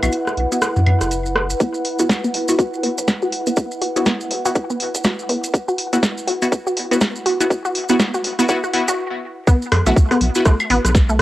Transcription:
Already playing: E4 B4 F#5
0.03 B1 B3 E4 F#4, closed hi-hat, high woodblock, maracas
0.12 closed hi-hat, maracas
0.27 cross-stick, maracas
0.37 B1, closed hi-hat
0.52 B3 E4 F#4, closed hi-hat, maracas
0.62 cross-stick, closed hi-hat, maracas
0.76 mid tom, maracas
0.87 closed hi-hat, mid tom, high woodblock
1.01 F#1, cross-stick, closed hi-hat, maracas
1.11 closed hi-hat, maracas
1.26 maracas
1.36 cross-stick
1.50 closed hi-hat, maracas
1.60 B3, kick, closed hi-hat, maracas
1.74 maracas
1.85 open hi-hat
1.99 B1 B3 E4 F#4, closed hi-hat, maracas
2.09 kick, snare, closed hi-hat, maracas
2.24 B3, maracas
2.34 B1, open hi-hat
2.48 B3 E4 F#4, open hi-hat, maracas
2.59 F#4, kick, closed hi-hat, maracas
2.74 maracas
2.83 A1 B3, open hi-hat
2.98 B1, closed hi-hat, maracas
3.08 kick, snare, closed hi-hat, maracas
3.22 F#4, maracas
3.32 open hi-hat
3.46 B1 B3, closed hi-hat, maracas
3.57 kick, closed hi-hat, maracas
3.71 maracas
3.82 F#4, open hi-hat
3.96 B1 B3 E4 F#4, closed hi-hat, maracas
4.06 B3, kick, snare, closed hi-hat, maracas
4.21 maracas
4.31 B1, open hi-hat
4.45 B3 E4 F#4, open hi-hat, maracas
4.55 kick, closed hi-hat, maracas
4.70 B3, maracas
4.80 open hi-hat
4.94 F#1, closed hi-hat, maracas
5.04 F#4, kick, snare, closed hi-hat, maracas
5.19 maracas
5.29 B1 B3, open hi-hat
5.44 closed hi-hat, maracas
5.54 kick, closed hi-hat, maracas
5.68 F#4, maracas
5.78 open hi-hat
5.93 B1 B3 E4 F#4, closed hi-hat, maracas
6.03 kick, snare, closed hi-hat, maracas
6.18 maracas
6.27 B1 F#4, open hi-hat
6.42 B3 E4 F#4, open hi-hat, maracas
6.52 B1, kick, closed hi-hat, maracas
6.67 F#4, maracas
6.77 A1, open hi-hat
6.91 B1 B3 E4 F#4, closed hi-hat, maracas
7.01 kick, snare, closed hi-hat, maracas
7.16 maracas
7.26 F#4, open hi-hat
7.40 B1 B3 E4 F#4, closed hi-hat, maracas
7.50 kick, closed hi-hat, maracas
7.65 F#4, maracas
7.75 open hi-hat
7.89 B1 B3 E4 F#4, closed hi-hat, maracas
8.00 kick, snare, closed hi-hat, maracas
8.14 F#4, maracas
8.24 B1, open hi-hat
8.39 B3 E4 F#4, open hi-hat, maracas
8.49 B3 E4 F#4, kick, closed hi-hat, maracas
8.63 F#4, maracas
8.73 B3 E4 F#4, open hi-hat
8.88 F#1 F#4, closed hi-hat, maracas
9.47 B3, kick, closed hi-hat, maracas
9.62 maracas
9.72 cross-stick, mid tom, open hi-hat, high woodblock
9.86 B1 A3 B3 E4 F#4, closed hi-hat, maracas
9.96 kick, closed hi-hat, maracas
10.11 B3, cross-stick, open hi-hat, maracas
10.21 B1, open hi-hat
10.35 B3 E4 F#4, closed hi-hat, maracas
10.45 B1 A3, kick, cross-stick, closed hi-hat, maracas
10.60 high woodblock, maracas
10.70 A1 B3, open hi-hat
10.85 B1, cross-stick, closed hi-hat, maracas
10.95 kick, snare, closed hi-hat, maracas
11.09 A3, maracas

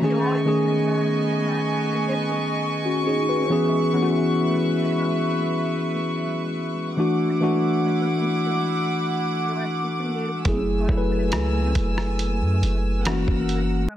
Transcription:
0.01 D#3 A3 B3 C#4 G#4 D#5 G#5 C#6
0.45 D#3 A3 C#4 G#4
2.85 C#4 F#4
3.07 D#4 G#4
3.29 F#4 B4
3.49 E3 B3 C#4 G#4 B4 E5
3.93 E3 B3 C#4 E4
4.02 F#4
6.97 E3 A3 D4 E4 F#4 F#5 D6
7.41 E3 A3 D4 F#4
10.45 F#1 F#3 A3 E4 G#4 G#5 E6, kick, closed hi-hat
10.88 F#1 F#3 A3 E4 A4, kick
10.98 B4
11.32 C#2, cross-stick, closed hi-hat
11.75 F#1, kick, closed hi-hat
11.98 cross-stick
12.19 closed hi-hat
12.41 F#2
12.62 F#1, closed hi-hat
13.05 E3 A#3 C#4 F#4 A#4 F#5 E6, cross-stick, closed hi-hat
13.28 F#1, kick
13.49 closed hi-hat

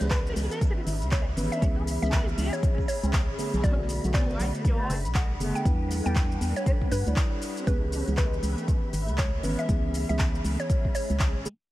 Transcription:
Already playing: C#4 G#4 E5 B5
0.00 C#2 E3 B3 C#4 G#4, closed hi-hat, shaker
0.10 B4, kick, clap, closed hi-hat, shaker
0.27 shaker
0.36 C#2, open hi-hat, shaker
0.51 closed hi-hat, shaker
0.61 kick, closed hi-hat, shaker
0.87 G#1, open hi-hat, shaker
1.02 C#2, closed hi-hat, shaker
1.11 C#5, kick, clap, closed hi-hat, shaker
1.36 G#1 E3 B3 C#4 B4, open hi-hat, shaker
1.52 E5, closed hi-hat, shaker
1.62 C#2 E3 B3 C#4 G#4, kick, closed hi-hat, shaker
1.87 open hi-hat, shaker
2.01 C#2 E3 B3 C#4 G#4 E5, closed hi-hat, shaker
2.12 kick, clap, closed hi-hat, shaker
2.28 shaker
2.38 C#2, open hi-hat, shaker
2.53 C#5, closed hi-hat, shaker
2.63 kick, closed hi-hat, shaker
2.78 kick
2.88 C#5, open hi-hat, shaker
3.03 C#2, closed hi-hat, shaker
3.13 kick, clap, closed hi-hat, shaker
3.29 G#1
3.38 D3 A3 B3 D4 G#4, open hi-hat, shaker
3.54 B1, closed hi-hat, shaker
3.63 B1 D3 A3 B3 F#4 D5, kick, closed hi-hat, shaker
3.84 A4
3.89 open hi-hat, shaker
4.03 B1 D3 A3 B3 F#4, closed hi-hat, shaker
4.14 D5, kick, clap, closed hi-hat, shaker
4.30 shaker
4.39 B1 F#5, open hi-hat, shaker
4.55 closed hi-hat, shaker
4.65 kick, closed hi-hat, shaker
4.90 F#1, open hi-hat, shaker
5.05 B1, closed hi-hat, shaker
5.15 F#5, kick, clap, closed hi-hat, shaker
5.40 F#1 D3 A3 B3 G#4, open hi-hat, shaker
5.55 G5, closed hi-hat, shaker
5.65 E2 G3 D4 E4 B4, kick, closed hi-hat, shaker
5.87 G4
5.91 open hi-hat, shaker
6.05 E2 G3 D4 E4 B4 G5, closed hi-hat, shaker
6.15 kick, clap, closed hi-hat, shaker
6.32 shaker
6.41 E2, open hi-hat, shaker
6.56 C#5 E5, closed hi-hat, shaker
6.66 kick, closed hi-hat, shaker
6.81 kick
6.91 G2 B4, open hi-hat, shaker
7.06 D2 G3 D4 E4 D5, closed hi-hat, shaker
7.16 kick, clap, closed hi-hat, shaker
7.42 open hi-hat, shaker
7.57 closed hi-hat, shaker
7.67 C#2 E3 B3 C#4 G#4 B4, kick, closed hi-hat, shaker
7.88 G#4, open hi-hat
7.93 shaker
8.07 C#2 E3 B3 C#4 G#4, closed hi-hat, shaker
8.17 B4, kick, clap, closed hi-hat, shaker
8.33 shaker
8.43 C#2, open hi-hat, shaker
8.58 closed hi-hat, shaker
8.68 kick, closed hi-hat, shaker
8.93 G#1, open hi-hat, shaker
9.08 C#2, closed hi-hat, shaker
9.18 C#5, kick, clap, closed hi-hat, shaker
9.43 G#1 E3 B3 C#4 B4, open hi-hat, shaker
9.59 E5, closed hi-hat, shaker
9.68 C#2 E3 B3 C#4 G#4, kick, closed hi-hat, shaker
9.94 open hi-hat, shaker
10.08 C#2 E3 B3 C#4 G#4 E5, closed hi-hat, shaker
10.19 kick, clap, closed hi-hat, shaker
10.35 shaker
10.44 C#2, open hi-hat, shaker
10.60 C#5, closed hi-hat, shaker
10.70 kick, closed hi-hat, shaker
10.85 kick
10.95 C#5, open hi-hat, shaker
11.10 C#2, closed hi-hat, shaker
11.20 kick, clap, closed hi-hat, shaker
11.35 G#1
11.45 D3 A3 B3 G#4, open hi-hat, shaker

